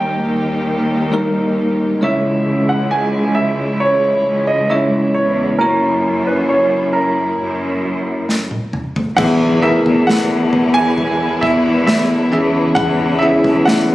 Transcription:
Already playing: cello section D#2, string section D#3 G3 G4 A#4, tine electric piano D#3 G3 A#3 D#4 A#4, grand piano G5
0.23 cello section D#2
1.12 tine electric piano G3 A#3 D#4 A#4
2.01 cello section C#2, tine electric piano C#3 G#3 C#4 E4 C#5, string section C#3 E3 G#3 E4, grand piano E5
2.69 grand piano F#5
2.91 grand piano G#5
3.35 grand piano E5
3.80 grand piano C#5
4.26 cello section C#2
4.47 grand piano D#5
4.69 tine electric piano G#3 C#4 E4 C#5, grand piano E5
5.14 cello section E2, grand piano C#5
5.58 cello section F#2, string section F#3 A#3 E4, tine electric piano A#3 E4 F#4 C#5, grand piano A#4
6.27 grand piano B4
6.49 grand piano C#5
6.93 grand piano A#4
7.39 cello section F#2
8.29 snare
8.51 high tom
8.73 mid tom
8.96 floor tom
9.17 cello section E2, string section B2 E3 G#3 E4, tine electric piano E3 B3 E4 G#4 E5, grand piano F#5, kick, floor tom, crash, impact
9.62 tine electric piano B3 E4 G#4 A#4, grand piano E5
9.86 cello section E2, floor tom
10.07 cello section E2, grand piano F#5, snare
10.53 floor tom
10.74 grand piano G#5
10.98 floor tom
11.41 cello section E2, grand piano E5, kick
11.87 grand piano E5, snare
12.32 cello section E2, string section C#3, tine electric piano E3 C#4 E4 G#4 E5
12.75 cello section E2, grand piano F#5, kick, floor tom
13.19 tine electric piano C#4 E4, grand piano E5
13.23 tine electric piano G#4 E5
13.44 cello section E2, floor tom
13.65 grand piano F#5, snare

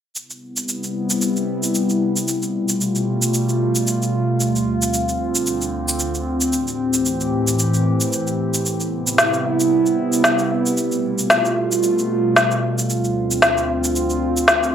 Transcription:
0.15 ambient pad C3 G3 B3 E4, shaker
0.30 shaker
0.56 shaker
0.68 shaker
0.84 shaker
1.10 shaker
1.21 shaker
1.36 shaker
1.63 shaker
1.75 shaker
1.90 shaker
2.16 shaker
2.27 ambient pad B2 G3 A3 F4, shaker
2.42 shaker
2.69 shaker
2.81 shaker
2.95 shaker
3.22 shaker
3.34 shaker
3.49 shaker
3.75 shaker
3.87 shaker
4.02 shaker
4.39 ambient pad D2 D3 C4, shaker
4.56 shaker
4.82 shaker
4.94 shaker
5.09 shaker
5.35 shaker
5.46 shaker
5.61 shaker
5.88 shaker
5.99 shaker
6.15 shaker
6.41 shaker
6.51 ambient pad A2 E3 G4, shaker
6.68 shaker
6.93 shaker
7.05 shaker
7.20 shaker
7.47 shaker
7.59 shaker
7.74 shaker
8.00 shaker
8.13 shaker
8.27 shaker
8.54 shaker
8.64 ambient pad C3 G3 B3 E4, shaker
8.80 shaker
9.07 shaker
9.18 snare, shaker
9.34 shaker
9.60 shaker
9.86 shaker
10.13 shaker
10.24 snare, shaker
10.39 shaker
10.66 shaker
10.77 ambient pad B2 A3 F4, shaker
10.92 shaker
11.18 shaker
11.30 snare, shaker
11.45 shaker
11.72 shaker
11.83 shaker
11.99 shaker
12.36 snare, shaker
12.51 shaker
12.78 shaker
12.88 ambient pad D2 D3 C4 F4, shaker
13.04 shaker
13.31 shaker
13.42 snare, shaker
13.58 shaker
13.84 shaker
13.96 shaker
14.10 shaker
14.37 shaker
14.48 snare, shaker
14.63 shaker

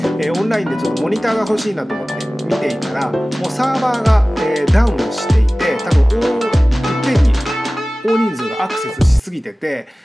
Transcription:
Already playing: analog synth bass E1, analog synth pad E3 G3 B3 D4
0.04 grand piano D4 F#4 G4 B4, snare
0.23 closed hi-hat
0.35 snare, closed hi-hat
0.54 closed hi-hat
0.66 analog synth bass B1, analog synth lead B4
0.85 grand piano D4 F#4 G4 B4, closed hi-hat
0.97 closed hi-hat
1.16 analog synth bass E2, closed hi-hat
1.28 snare
1.47 analog synth bass D2, closed hi-hat
1.58 analog synth pad D3 A3 C4 F#4, snare, closed hi-hat
1.90 analog synth bass D2, analog synth lead D5
2.08 analog synth bass A1, analog synth lead D5, closed hi-hat
2.21 closed hi-hat
2.39 closed hi-hat
2.51 analog synth bass C2, grand piano E4 F#4 A4 D5, snare
2.70 closed hi-hat
2.82 snare, closed hi-hat
3.01 closed hi-hat
3.13 grand piano E4 F#4 A4 C5
3.32 snare, closed hi-hat
3.44 analog synth bass C2, closed hi-hat
3.63 closed hi-hat
3.75 snare
3.94 closed hi-hat
4.06 analog synth bass G1, analog synth pad G3 F4 A4 B4, kick, snare, closed hi-hat
4.37 analog synth lead A4, snare
4.56 closed hi-hat
4.68 kick, snare, closed hi-hat
4.87 analog synth bass G1, closed hi-hat
4.99 grand piano D4 F4 A4 B4, snare
5.18 analog synth lead A4, closed hi-hat
5.30 kick, snare, closed hi-hat
5.49 closed hi-hat
5.60 analog synth bass D2, analog synth lead A4, snare
5.79 closed hi-hat
5.91 kick, snare, closed hi-hat
6.10 analog synth bass G2, closed hi-hat
6.22 grand piano D4 F4 A4 B4, snare
6.41 analog synth bass F1, analog synth lead A4, closed hi-hat
6.53 analog synth pad C3 B3 D4 E4, grand piano D4 E4 A4 B4, kick, snare, closed hi-hat
6.72 snare
6.84 analog synth bass C2, analog synth lead A4, snare
7.03 analog synth bass G2, snare, closed hi-hat
7.15 grand piano D4 E4 A4 B4, kick, snare, closed hi-hat
7.25 closed hi-hat
7.34 snare, closed hi-hat
7.41 closed hi-hat
7.45 analog synth bass E2, analog synth lead A4, snare
7.65 snare, closed hi-hat
7.76 analog synth lead A4
8.08 analog synth lead A4
8.39 analog synth lead A4
8.70 analog synth lead A4, snare
8.89 mid tom
9.01 analog synth bass E1, analog synth pad E3 G3 B3 D4, kick, closed hi-hat

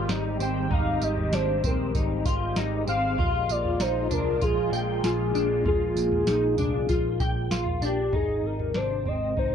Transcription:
Already playing: analog synth pad D#3 G3 G#3 C4 G4
0.09 picked electric bass G#1, clean electric guitar D#4, snare, tambourine
0.39 picked electric bass G#1, clean electric guitar C4, soft synth lead G5, tambourine
0.71 picked electric bass G#1, clean electric guitar D#4, soft synth lead F5, kick, floor tom
1.02 picked electric bass G#1, soft synth lead D#5, tambourine
1.17 floor tom
1.33 picked electric bass G#1, clean electric guitar D4, soft synth lead C5, snare, tambourine
1.64 picked electric bass A#1, clean electric guitar C4, soft synth lead A#4, kick, floor tom, tambourine
1.95 picked electric bass G#1, clean electric guitar D#4, kick, floor tom, tambourine
2.26 picked electric bass G#1, clean electric guitar F4, kick, tambourine
2.56 picked electric bass G#1, clean electric guitar D#4, snare, tambourine
2.87 picked electric bass G#1, clean electric guitar C4, soft synth lead F5, tambourine
3.18 picked electric bass A#1, analog synth pad A#2 F3 A#3 F4, clean electric guitar F4, kick, floor tom
3.49 picked electric bass A#1, soft synth lead D5, tambourine
3.65 floor tom
3.80 picked electric bass A#1, clean electric guitar D#4, soft synth lead C5, snare, tambourine
4.10 picked electric bass C2, clean electric guitar D4, soft synth lead A#4, floor tom, tambourine
4.42 picked electric bass A#1, clean electric guitar F4, soft synth lead G#4, kick, floor tom, tambourine
4.72 picked electric bass A#1, clean electric guitar G5, tambourine
5.04 picked electric bass A#1, clean electric guitar F4, soft synth lead G#4, snare, tambourine
5.34 clean electric guitar D4, tambourine
5.66 picked electric bass A#1, clean electric guitar F4, soft synth lead G#4, kick, floor tom
5.96 picked electric bass A#1, tambourine
6.12 floor tom
6.27 picked electric bass A#1, clean electric guitar D#4, snare, tambourine
6.58 picked electric bass C2, clean electric guitar D4, floor tom, tambourine
6.89 picked electric bass A#1, clean electric guitar F4, kick, floor tom, tambourine
7.20 picked electric bass A#1, clean electric guitar G5, kick, tambourine
7.51 picked electric bass A#1, clean electric guitar F4, snare, tambourine
7.66 floor tom
7.81 picked electric bass A#1, clean electric guitar D4, soft synth lead G4, tambourine
8.13 picked electric bass G#1, analog synth pad C3 G#3 C4 G5, clean electric guitar D#4, soft synth lead G#4, kick, floor tom
8.43 picked electric bass G#1, soft synth lead A#4
8.59 floor tom
8.74 picked electric bass G#1, clean electric guitar D4, soft synth lead C5, snare
9.06 picked electric bass G#1, clean electric guitar C4, soft synth lead D#5, floor tom
9.37 picked electric bass G#1, clean electric guitar D#4, soft synth lead C5, kick, floor tom

